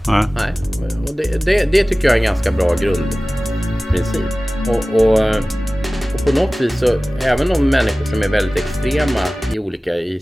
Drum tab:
HH |x-x-x-xxx-x-x-xx|x-x-x-xxx-x-x-xx|x-x-x-xxx-x-x-xx|x-x-x-xxx-x-x-xx|
SD |----------------|----------------|----------------|----------------|

HH |x-x-x-xxx-x-x-xx|x-x-xxxxx-x-x-xx|x-x-x-xxx-xxx-xx|
SD |----ooo--oo-o-o-|----o------oo---|----oo---oooo-o-|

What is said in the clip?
Nej. Nej. Och det, det, det, tycker jag är en ganska bra grundprincip. Och, och och på något vis så, även om människor som är väldigt extrema i olika i